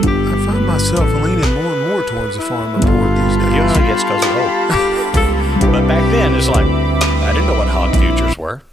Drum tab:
HH |x-x---|x-xx-x|x-xx-x|
SD |---o--|---o--|---o--|
BD |o-oo--|o-o--o|o-o--o|